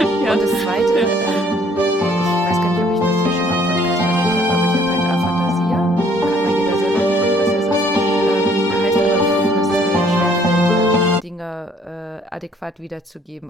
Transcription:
Already playing: G3 D4 G4 A#4
0.03 G3 A#4
0.28 G4
0.52 G3
0.78 A#4
1.02 G3 D5
1.27 D4
1.51 G3
1.76 G4 D5
2.01 F3 A4
2.25 F4
2.50 F3
2.76 A3
3.01 F3 C5
3.25 C4 D#5
3.50 F3
3.75 F4 F5
4.00 F3 G5
4.25 A3
4.49 F3
4.74 C4
4.98 F3
5.23 F3
5.49 F3
5.72 F3
5.97 G3 A#4
6.22 D4
6.47 G3
6.72 G4
6.96 G3 D5
7.22 A#4
7.47 G3
7.71 D4 D5
7.96 G3 A#4
8.21 G4
8.45 G3
8.70 A#4
8.95 G3 D5
9.20 D4
9.44 G3
9.70 G4 D5
9.94 F3 C5
10.20 F4
10.44 F3
10.69 A3
10.94 F3 F5

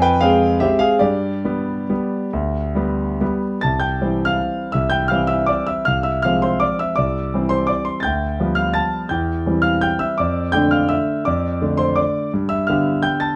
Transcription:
Already playing: F2
0.02 B4 G5
0.21 G#3 C4 G#4 F5
0.60 G#3 C4 G4 E5
0.79 G#4 F5
0.99 G2 G4 D5
1.45 G3 B3
1.90 G3 B3
2.33 D2
2.75 G3 B3
3.21 G3 B3
3.61 C2 A5 A6
3.80 G5 G6
4.01 E3 G3 C4
4.25 F5 F6
4.72 C2 E5 E6
4.90 G5 G6
5.08 E3 G3 C4 F5 F6
5.27 E5 E6
5.46 D5 D6
5.67 E5 E6
5.85 C2 F5 F6
6.03 E5 E6
6.22 F3 G#3 C4 F5 F6
6.42 C5 C6
6.60 D5 D6
6.79 E5 E6
6.96 C2 D5 D6
7.34 E3 G3 C4
7.49 C5 C6
7.67 D5 D6
7.85 C6
8.00 G6 A6
8.04 D2 G5
8.40 F3 G3 B3
8.55 F5 F6
8.74 A5 A6
9.09 E2 G5 G6
9.46 E3 G3 C4
9.62 F5 F6
9.81 G5 G6
9.99 E5 E6
10.18 F2 D5 D6
10.52 D3 A3 D4 G5 G6
10.71 F5 F6
10.89 E5 E6
11.25 F2 D5 D6
11.62 D3 A3 D4
11.77 C5 C6
11.96 D5 D6
12.34 G2
12.49 E5 E6
12.67 D3 B3 G4 F5 F6
13.03 G5 G6
13.20 A5 A6

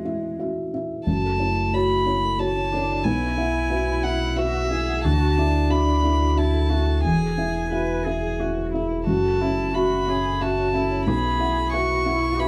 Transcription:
Already playing: E2 G#3 E4 F#4 E5
0.05 E4 E5
0.39 F#4 E5
0.74 E4 E5
1.07 F#1 F#2 A3 F#4 A5
1.25 A4
1.39 E4 C#5
1.73 F#4 C#5 B5
1.91 E5
2.06 E4 C#5
2.39 C#4 F#4 C#5 A5
2.57 C#5
2.72 D4 E4 C#5
2.89 C#5
3.04 B1 E4 B4 G#5
3.22 E5
3.37 E4 E5 F#5
3.70 F#4 B4 E5
3.88 B5
4.03 E4 E5 F#5
4.20 E5
4.36 F#4 B4 E5
4.53 F#5
4.70 E4 G#4 E5
4.88 F#5
5.04 D2 D4 F#4 A5
5.21 F#4
5.37 D4 E4 A4 E5
5.70 D4 F#4 E5 B5
5.87 D5
6.03 E4 A4 E5
6.20 F#4
6.36 D4 E4 F#4 E5 A5
6.53 A4
6.69 E4 F#4 E5
6.87 A4
7.03 E1 E2 E4 G#4 G#5
7.21 G#4
7.37 E4 B4 E5
7.71 E4 F#4 B4 E5
7.89 E5
8.05 E4 G#4 B4 E5
8.22 G#4
8.39 E4 F#4 E5
8.56 B4
8.73 E4 G#4 E5
8.91 B4
9.07 F#1 F#2 F#4 A5
9.24 A4
9.41 C#4 E4 C#5 E5
9.74 F#4 E5 B5
9.91 E5
10.07 C#4 G#4 C#5 E5
10.40 F#4 E5 A5
10.57 C#5
10.73 C#4 E4 E5
10.90 C#5
11.06 B1 G#4 B4 B5
11.24 E5
11.39 E4 E5 F#5
11.73 F#4 B4 E5 C#6
11.90 B5
12.05 E4 E5 F#5
12.22 E5
12.39 F#4 G#4 B4 E5 B5

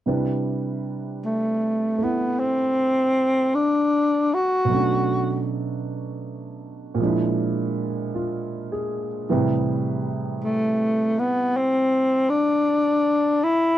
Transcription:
0.06 C3 G3 D4 E4 B4
1.25 A3
1.98 A3 E4
2.03 B3
2.39 C4
3.55 D4
4.34 F#4
4.65 B2 F#3
4.71 A3 C#4
4.76 D4
6.95 A#2 F3
7.00 G#3 D4
7.06 E4
8.15 F4
8.72 G#4
9.29 A2 C3 E3 G3 B4
10.44 A3
11.19 B3
11.57 C4
12.29 D4
13.43 E4

